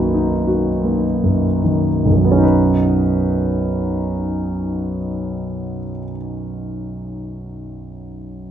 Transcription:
Already playing: B1 F#2 D#3 A#3 D#4 F#4 B4
0.14 D#4
0.47 F#4
0.84 A#3
1.24 F#2
1.64 D#3
2.05 B1 F#2
2.11 F#2
2.17 F#3
2.25 B3
2.32 C#4
2.38 D#4
2.44 B4

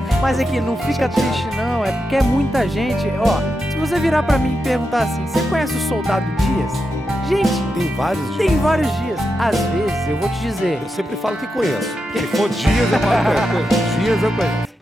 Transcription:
Already playing: D#3 G3 C4 D#4 G4
0.09 F1 F3 A3 C4 F5, kick, closed hi-hat
0.13 F4 G4
0.30 C4 F4 G4
0.42 D#5, closed hi-hat
0.47 F3
0.65 C4 F4 G4
0.80 F1 A3 C4 F4 G4 F5, closed hi-hat
1.14 F1 F3 A3 C4 F4 G4 A5, snare, closed hi-hat
1.34 C4 F4 G4
1.51 F1 G4, closed hi-hat
1.69 C4 F4 G4
1.84 A1 A3 C4 F4 F5, closed hi-hat
1.89 G4
2.18 G1 G2 G5, kick, closed hi-hat
2.22 D3 G3 A#3 D4 G4
2.39 G3 A#3 D4 G4
2.55 G1 G3, closed hi-hat
2.74 G3 A#3 D4 G4
2.89 G1 G3 A#3 D4 D5, closed hi-hat
2.93 G4
3.22 G1 G2 D3 G3 D4 D5, kick, snare, closed hi-hat
3.26 A#3 G4
3.42 G3 A#3 D4 G4
3.59 G1 G4, closed hi-hat
3.78 G3 A#3 D4 G4
3.95 F1 G3 A#3 D4 G4, closed hi-hat
4.23 F5
4.29 D#2 D#3 G3 A#3 D#4 G4 G5, kick, closed hi-hat
4.49 A#3 D#4 G4
4.64 D#3 F5, closed hi-hat
4.83 A#3 D#4 G4
4.99 D#2 G3 A#3 D#4 G4 G5, closed hi-hat
5.34 D#2 D#3 G3 A#3 D#4 G4 A#5, snare, closed hi-hat
5.52 A#3 D#4 G4
5.69 D#2 G4, closed hi-hat
5.86 A#3 D#4 G4
6.04 A#1 G3 A#3 D#4 G4 G5, closed hi-hat
6.37 C2 C3 G3 C4 D#4 G4 A5, kick, closed hi-hat
6.56 C4 D#4 G4
6.73 C2 D#3, closed hi-hat
6.91 C4 D#4 G4
7.08 C2 G3 C4 D#4 G4 G5, closed hi-hat
7.41 C2 C3 G3 C4 D#4 G5, snare, closed hi-hat
7.45 G4
7.60 C4 D#4 G4
7.79 C2 G4, closed hi-hat
7.97 C4 D#4 G4
8.13 G2 G3 C4 D#4 G4, closed hi-hat
8.47 F1 F3 G3 C4 F4 A4 D#5, kick, closed hi-hat
8.67 C4 F4 A4
8.82 F3 F5, closed hi-hat
9.03 C4 F4 A4
9.18 F1 G3 A3 C4 F4 G5, closed hi-hat
9.22 A4
9.52 F1 F3 G3 C4 F4 A4 F5, snare, closed hi-hat
9.70 C4 F4 A4
9.87 F1 G4 F5, closed hi-hat
10.05 C4 F4 A4
10.22 C2 G3 A3 C4 F4 A4 G5, closed hi-hat
10.57 D3 F3 D4 F4 A4 F5
10.75 D4 F4 A4
10.94 D3
11.10 D4 F4 A4
11.27 F3 A3 D4 F4 A4
11.62 D3 F3 D4 F4 A4, snare
11.79 D4 F4 A4, snare
11.97 F4
12.14 D4 F4 A4, snare
12.31 F3 A3 D4 F4 A4, snare
12.51 snare
12.64 A#1 A#2 D3 F3 A#3 D4 F4 A#4 D5 G5, kick, crash
13.01 A#1 A#3 D4 F4, ride
13.35 A#1 D3 F3 A#3 D4 F4 A#4, ride
13.70 A#1 A#2 D3 F3 A#3 D4 F4 A#4 F5, snare, ride
14.05 A#1 D3 A#3 D4 F4, ride
14.39 A#1 F3 A#3 D4 F4 A#4 F5, ride

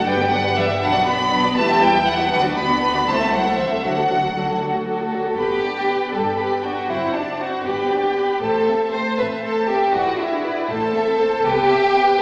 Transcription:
0.05 G1 G3 D4 B4 D5 G5
0.17 B3 G4 B4
0.30 F#3 G3 D4 B4 D5 F#5
0.42 B3 G4 B4
0.54 E3 G3 D4 B4 D5
0.58 E5
0.67 B3 G4 B4
0.80 B1 F#3 D4 B4 F#5
0.93 B3 F#4 D5
1.04 F#3 B3 D4 B4 B5
1.18 B3 F#4 D5
1.30 F#3 D4 B4
1.43 B3 F#4 D5
1.56 E2 G3 A3 E4 B4 A5
1.68 B3 G4 E5
1.82 G3 E4 B4 G5
1.93 B3 G4 E5
2.06 F#3 G3 E4 B4 F#5
2.17 B3 G4 E5
2.31 D2 F#3 B3 D4 F#4 B4 F#5
2.42 D4 F#4 D5
2.56 B3 D4 F#4 B4 B5
2.68 D4 F#4 D5
2.81 B3 D4 F#4 B4
2.94 D4 F#4 D5
3.07 C2 A3 C4 E4 C5 A5
3.20 A3 C4 A4 E5
3.32 F#3 C4 E4 C5 F#5
3.44 A3 C4 A4 E5
3.57 E3 C4 E4 C5 E5
3.70 A3 C4 A4 E5
3.83 D2 F#3 D4 F#4 A4 F#5
3.96 A3 F#4 A4
4.09 F#3 D4 F#4 A4
4.22 A3 F#4 A4
4.35 F#3 D4 F#4 A4
4.48 A3 F#4 A4
4.60 F#3 D4 F#4 A4
4.74 A3 F#4 A4
4.87 F#3 D4 F#4 A4
5.00 A3 F#4 A4
5.12 F#3 D4 F#4 A4
5.25 A3 F#4 A4
5.37 G1 G2 B3 G4 B4 B5
5.64 D4 D5 G5
5.89 B3 B4 B5
6.13 G1 G2 D4 A4 D5 G5
6.38 B3 G4 B4 B5
6.63 D4 F#4 D5 G5
6.90 F#1 F#2 C4 E4 C5 F#5
7.14 D4 D5 A5
7.40 C4 F#4 C5 F#5
7.66 G1 G2 B3 G4 B4 B5
7.91 D4 D5 G5
8.16 B3 B4 B5
8.41 A1 A2 A3 A4 C5 A5
8.68 C4 A4 E5
8.93 A3 C5 A5
9.18 A1 A2 C4 A4 B4 E5
9.43 A3 A4 C5 A5
9.69 C4 G4 A4 E5
9.93 G#1 G#2 E4 F#4 B4 D5
10.18 D4 E4 G#4 E5
10.43 E4 B4 D5
10.69 A1 A2 A3 A4 C5 A5
10.94 C4 A4 E5
11.19 A3 C5 A5
11.45 C2 C3 B3 G4 B4 G5
11.70 C4 C5 E5
11.95 B3 B4 G5

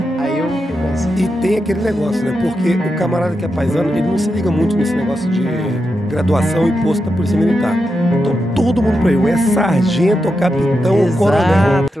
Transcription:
0.01 C4
0.24 D#4
0.49 C#4
0.74 D#2
1.00 F#3
1.22 A#3
1.47 G#3
1.68 D#2
1.90 G#3
2.12 B3
2.34 A#3
2.57 F#3
2.80 D#3
3.03 B2
3.23 G#2
3.46 F2
3.70 D3
3.92 A#3
4.16 G#3
4.36 F2
4.59 G#3
4.79 B3
5.01 A#3
5.21 F#3
5.45 D#3
5.68 B2
5.92 G#2
6.15 F#2
6.39 D#3
6.62 A#3
6.83 G#3
7.05 F#2
7.27 G#3
7.49 B3
7.69 A#3
7.91 F3
8.11 C#3
8.33 A#2
8.55 F#2
8.76 D#2
9.00 F#3
9.23 A#3
9.46 G#3
9.66 F#3
9.88 F3
10.09 D#3
10.30 F3
10.52 C#3
10.72 B2
10.94 A#2
11.19 G#2
11.41 F#2
11.65 C#3

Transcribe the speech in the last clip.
Aí eu reconheci. E tem aquele negócio, né? Porque o camarada que é paisano, ele não se liga muito nesse negócio de graduação e posto da Polícia Militar. Então todo mundo pra ele, é sargento, ou capitão, ou coronel. Exato.